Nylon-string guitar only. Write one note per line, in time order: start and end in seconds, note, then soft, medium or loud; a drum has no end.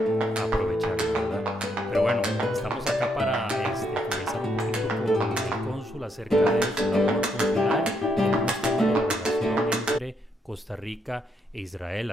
0.00 0.99 A4 medium
0.06 1.29 A2 medium
0.06 1.14 A3 soft
0.06 0.21 C4 soft
0.22 0.37 C4 soft
0.38 0.52 C4 soft
0.53 0.83 C4 soft
0.68 1.29 E3 medium
0.85 1.29 C4 soft
1.00 1.16 A4 medium
1.16 1.29 A3 medium
1.16 1.31 G4 medium
1.31 1.92 G2 medium
1.31 2.55 B3 soft
1.31 2.58 D4 soft
1.31 1.78 A4 medium
1.63 1.94 B4 medium
1.78 2.08 G4 soft
1.93 2.24 G2 medium
1.93 2.25 D5 medium
2.10 2.58 G4 soft
2.24 2.40 A2 medium
2.24 2.41 C5 medium
2.40 2.56 B2 medium
2.40 2.57 B4 medium
2.56 3.18 C3 medium
2.56 3.19 C5 medium
2.72 3.03 E4 soft
2.88 3.19 D5 medium
3.04 3.65 E4 soft
3.19 3.50 G2 medium
3.19 3.50 E5 loud
3.50 3.66 B2 medium
3.50 3.81 G4 medium
3.66 3.81 C3 medium
3.66 3.82 E4 medium
3.82 5.05 D3 medium
3.82 4.28 F#4 medium
3.97 4.33 A4 medium
4.13 4.28 D4 soft
4.29 5.05 D4 soft
4.34 4.44 G4 medium
4.44 5.04 A2 medium
4.44 4.83 F#4 medium
4.52 4.60 G4 medium
4.60 4.75 A4 medium
4.76 5.07 B4 medium
4.91 5.05 A3 medium
5.06 5.37 A2 medium
5.06 5.15 A4 medium
5.15 5.51 G4 medium
5.23 5.67 C4 soft
5.31 5.38 F#4 medium
5.38 5.53 B2 medium
5.38 5.45 E4 medium
5.45 5.69 F#4 medium
5.52 5.69 A2 medium
5.52 6.31 G4 medium
6.30 6.46 G2 medium
6.30 6.46 D3 medium
6.30 6.46 G3 medium
6.30 6.46 B3 medium
6.30 6.45 D4 medium
6.30 6.45 A4 medium
6.46 6.61 G3 soft
6.46 6.62 B3 soft
6.46 6.62 D4 soft
6.46 6.61 A4 medium
6.62 muted nylon-string guitar stroke medium
6.78 6.92 G3 soft
6.78 6.93 B3 medium
6.78 6.93 D4 medium
6.78 6.93 A4 medium
6.92 7.08 G2 medium
6.92 7.08 D3 medium
6.92 7.08 G3 medium
6.92 7.08 B3 medium
6.92 7.08 D4 medium
6.92 7.07 A4 medium
7.08 7.23 G3 soft
7.08 7.24 B3 soft
7.08 7.23 D4 soft
7.08 7.23 A4 soft
7.24 muted nylon-string guitar stroke medium
7.39 7.54 G3 soft
7.39 7.55 B3 medium
7.39 7.54 D4 medium
7.39 7.54 A4 medium
7.54 7.70 C3 medium
7.54 7.70 G3 medium
7.54 7.70 D4 medium
7.54 7.70 E4 medium
7.54 7.68 G4 medium
7.70 7.86 D4 soft
7.70 7.86 E4 medium
7.70 7.85 G4 medium
7.86 muted nylon-string guitar stroke medium
8.01 8.17 D4 soft
8.01 8.17 E4 medium
8.01 8.17 G4 medium
8.17 8.32 C3 medium
8.17 8.32 G3 medium
8.17 8.33 D4 medium
8.17 8.32 E4 medium
8.17 8.31 G4 loud
8.32 8.47 D4 soft
8.32 8.48 E4 medium
8.32 8.48 G4 medium
8.48 muted nylon-string guitar stroke medium
8.63 8.78 D4 soft
8.63 8.79 E4 medium
8.63 8.79 G4 medium
8.78 8.94 D3 medium
8.78 8.94 A3 medium
8.78 8.94 D4 medium
8.78 8.94 F#4 medium
8.78 8.93 A4 medium
8.94 9.10 D4 soft
8.94 9.10 F#4 soft
8.94 9.10 A4 medium
9.10 muted nylon-string guitar stroke medium
9.25 9.41 D4 soft
9.25 9.41 F#4 medium
9.25 9.41 A4 medium
9.41 9.56 D3 medium
9.41 9.57 A3 medium
9.41 9.57 D4 medium
9.41 9.57 F#4 medium
9.41 9.55 A4 medium
9.56 9.72 D4 soft
9.56 9.72 F#4 medium
9.56 9.72 A4 soft
9.73 muted nylon-string guitar stroke medium
9.87 9.99 D4 soft
9.87 9.99 F#4 soft
9.87 9.99 A4 medium